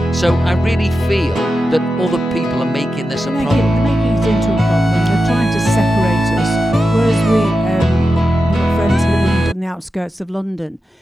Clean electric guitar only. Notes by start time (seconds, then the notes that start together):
Already playing: E2 B2 E3 G#3 B3 G#4
1.34 E2 B2 E3 G#3 B3 G#4
3.50 A2 E3 A3 C#4 E4
3.86 A3 C#4 E4
4.22 E3 A3 C#4 E4
4.57 A3 C#4 E4
4.93 E3 A3 C#4 E4
5.29 A3 C#4 E4
5.65 A2 E3 A3 C#4 E4
6.02 A3 C#4 E4
6.37 E3 A3 C#4 E4
6.73 A3 C#4 E4
7.09 E3 A3 C#4 E4
7.45 A3 C#4 E4
7.80 E2 B2 E3 G#3 B3 E4
8.17 E3 G#3 B3 E4
8.53 E3 G#3 B3 E4
8.89 E3 G#3 B3 E4
9.25 E3 G#3 B3 E4